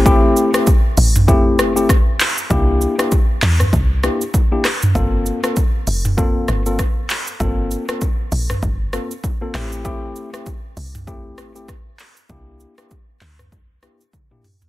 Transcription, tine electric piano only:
X:1
M:4/4
L:1/16
Q:"Swing 16ths" 1/4=98
K:Gdor
V:1 name="Tine electric piano"
[A,CEG]3 [A,CEG] z4 [A,CEG]3 [A,CEG] z4 | [B,DEG]3 [B,DEG] z6 [B,DEG] z2 [B,DEG] z2 | [B,CFA]3 [B,CFA] z4 [B,CFA]3 [B,CFA] z4 | [B,CFA]3 [B,CFA] z6 [B,CFA] z2 [B,CFA] [A,CEG]2 |
[A,CEG]3 [A,CEG] z4 [A,CEG]3 [A,CEG] z4 | [B,DEG]3 [B,DEG] z6 [B,DEG] z2 [B,DEG] z2 |]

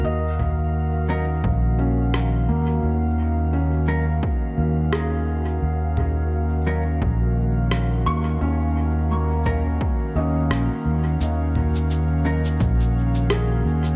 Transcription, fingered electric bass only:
X:1
M:4/4
L:1/8
Q:"Swing 16ths" 1/4=86
K:Ebm
V:1 name="Fingered electric bass" clef=bass
E,,4 B,,,3 E,, | E,,4 z E,,3 | E,,4 B,,,3 E,, | E,,4 z E,, B,,, E,, |
E,,4 B,,,3 E,, |]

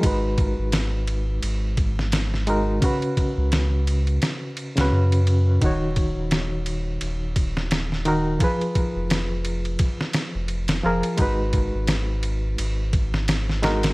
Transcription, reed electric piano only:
X:1
M:4/4
L:1/16
Q:"Swing 16ths" 1/4=86
K:Abdor
V:1 name="Reed electric piano"
[A,EGc]12- [A,EGc]2 [A,EGB]2 | [D,DGc]8- [D,DGc]3 [D,DGc]4- [D,DGc] | [E,EGd]12- [E,EGd]2 [E,EGB]2 | [F,FAc]12- [F,FAc]2 [F,FAB]2 |
[A,EGc]12- [A,EGc]2 [A,EGB]2 |]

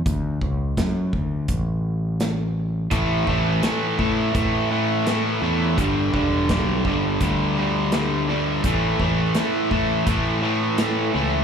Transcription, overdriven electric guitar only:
X:1
M:4/4
L:1/8
Q:1/4=84
K:D
V:1 name="Overdriven electric guitar" clef=bass
z8 | [A,,E,A,] [A,,E,A,] [A,,E,A,] [A,,E,A,] [A,,E,A,] [A,,E,A,] [A,,E,A,] [A,,E,A,] | [G,,D,G,] [G,,D,G,] [G,,D,G,] [G,,D,G,] [G,,D,G,] [G,,D,G,] [G,,D,G,] [G,,D,G,] | [A,,E,A,] [A,,E,A,] [A,,E,A,] [A,,E,A,] [A,,E,A,] [A,,E,A,] [A,,E,A,] [A,,E,A,] |]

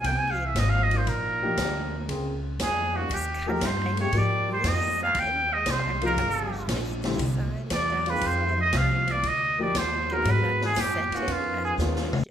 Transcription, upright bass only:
X:1
M:4/4
L:1/8
Q:"Swing" 1/4=118
K:Cm
V:1 name="Upright bass" clef=bass
C,,2 A,,,2 B,,,2 D,,2 | _D,,2 F,,2 E,,2 G,,2 | A,,2 F,,2 E,,2 C,,2 | G,,,2 B,,,2 C,, z =E,,2 |
F,,2 C,,2 D,,2 E,,2 | A,,2 _G,, z F,,2 E,,2 |]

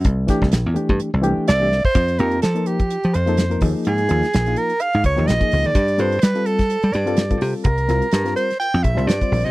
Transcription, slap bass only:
X:1
M:4/4
L:1/16
Q:"Swing 16ths" 1/4=126
K:Cmix
V:1 name="Slap bass" clef=bass
C,,2 z C,, B,,, E,, z G,, z C,,2 z C,,3 z | [K:Fmix] F,,2 F,,2 F,4- F, F, F,,4 E,, z | _A,,2 E,, z B,,,2 z3 A,, _D,, E,, B,,, z D,, E, | G,,2 G,,2 G,4- G, G, G,,4 C, z |
C,,2 C,, z G,,2 z3 F,, B,,, C,, G,, z B,,, C, |]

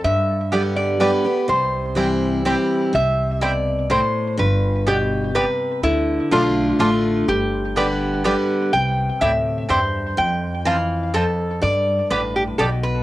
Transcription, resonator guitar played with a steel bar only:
X:1
M:3/4
L:1/8
Q:1/4=124
K:C
V:1 name="Resonator guitar played with a steel bar"
e3 d B2 | c4 G2 | e2 d2 c2 | B2 G2 B2 |
E2 F2 F2 | G2 B2 B2 | g2 e2 c2 | g2 f2 A2 |
d2 B G A B |]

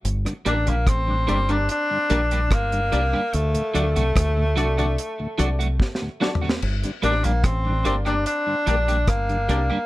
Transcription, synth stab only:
X:1
M:4/4
L:1/16
Q:1/4=73
K:Gm
V:1 name="Synth stab"
z2 [DGBd] z3 [DGBd] [DGBd] z2 [DGBd] z3 [DGBd] z | z2 [D^FAd] z3 [DFAd] [DFAd] z2 [DFAd] z3 [DFAd] z | z2 [DGBd] z3 [DGBd] [DGBd] z2 [DGBd] z3 [DGBd] z |]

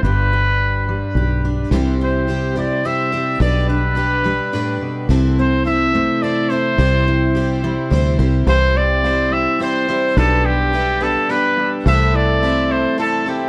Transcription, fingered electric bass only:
X:1
M:3/4
L:1/8
Q:1/4=106
K:C
V:1 name="Fingered electric bass" clef=bass
G,,,4 B,,,2 | C,,4 z2 | B,,,4 z2 | C,,4 z2 |
C,,4 D,, C,, | C,,4 z2 | B,,,4 z2 | C,,4 z2 |]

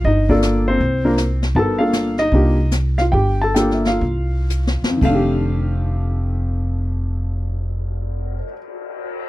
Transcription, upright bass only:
X:1
M:4/4
L:1/8
Q:"Swing" 1/4=129
K:Fmix
V:1 name="Upright bass" clef=bass
G,,,4 C,,4 | G,,,4 C,,4 | G,,,4 C,,3 z | F,,,8- |
F,,,8 |]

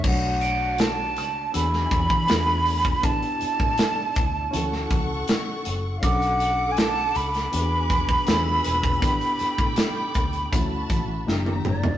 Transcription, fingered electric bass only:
X:1
M:4/4
L:1/16
Q:1/4=80
K:Bm
V:1 name="Fingered electric bass" clef=bass
B,,,6 C,,2 E,,2 E,, E, E,,4 | A,,, z2 A,, z2 D,,2 D,,2 C,,2 z2 F,,,2 | B,,,6 C,,2 E,,4 E,,2 E,,,2 | A,,, z2 A,, z2 D,,2 D,,2 A,,,2 F,,,2 F,,,2 |]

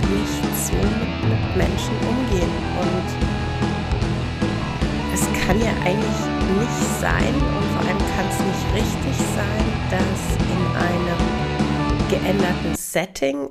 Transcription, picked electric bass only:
X:1
M:4/4
L:1/8
Q:1/4=150
K:Emix
V:1 name="Picked electric bass" clef=bass
D,,4 E,,2 E,,,2 | E,,, E,,, E,,, E,,, E,,, E,,, E,,, E,,, | E,,, E,,, E,,, E,,, E,,,2 A,,, C,, | D,, D,, D,, D,, D,, D,, D,, D,, |
D,, D,, D,, D,, D,,2 F,, D,, | E,,, E,,, E,,, E,,, E,,, E,,, E,,, E,,, | E,,, E,,, E,,, E,,, E,,,2 A,,, C,, | D,, D,, D,, D,, D,, D,, D,, D,, |]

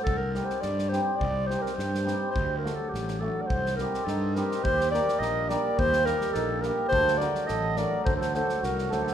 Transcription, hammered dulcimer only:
X:1
M:2/4
L:1/8
Q:1/4=105
K:none
V:1 name="Hammered dulcimer"
z [G,C_EG] z [G,CEG] | z [G,C_EG] z [G,CEG] | z [^F,A,D^F] z [F,A,DF] | z [G,C_EG] z [G,CEG] |
z [G,_B,_EG] z [G,B,EG] | z [G,_B,_EG] z [G,B,EG] | z [^F,A,D^F] z [F,A,DF] | z [^F,A,D^F] z [F,A,DF] |]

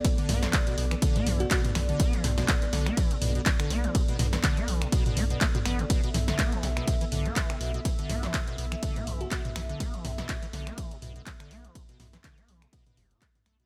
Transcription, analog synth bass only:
X:1
M:4/4
L:1/8
Q:"Swing 16ths" 1/4=123
K:Bm
V:1 name="Analog synth bass" clef=bass
z B,,, z B,,, z B,,, z B,,, | z B,,, z B,,, z B,,, z B,,, | z B,,, z B,,, z B,,, z A,,, | z B,,, z B,,, z B,,, z B,,, |
z B,,, z B,,, z B,,, z B,,, | z B,,, z B,,, z B,,, z B,,, | z B,,, z B,,, z F,,, z B,,, |]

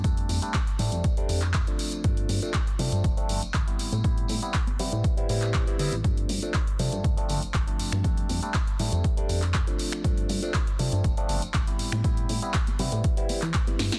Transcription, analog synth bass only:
X:1
M:4/4
L:1/16
Q:1/4=120
K:Gmix
V:1 name="Analog synth bass" clef=bass
F,,2 F,, z3 A,, F,, z F,, F,,3 z3 | G,,2 G,, z3 C, G,, G,,, z G,,, z G,,, z A,, A,, | A,,2 A,, z3 C, A,, z A,, A,,3 z D, A,,, | G,,2 G,, z3 C, G,, G,,, z G,,, z G,,, z G,, G,, |
F,,2 F,, z3 A,, F,, z F,, F,,3 z3 | G,,2 G,, z3 C, G,, G,,, z G,,, G,,, G,,, z A,, A,, | A,,2 A,, z3 C, A,, z3 E, z2 G,, z |]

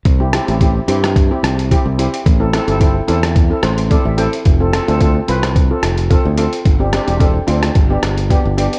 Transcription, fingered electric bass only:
X:1
M:4/4
L:1/16
Q:"Swing 16ths" 1/4=109
K:C
V:1 name="Fingered electric bass" clef=bass
C,,3 A,,,3 G,,4 C,,3 C,,2 z | A,,,3 G,,,3 E,,4 A,,,3 A,,,2 z | F,,,3 D,,3 C,,4 F,,,3 D,,2 z | G,,,3 E,,,3 D,,2 G,,,2 G,,,3 G,,,2 z |]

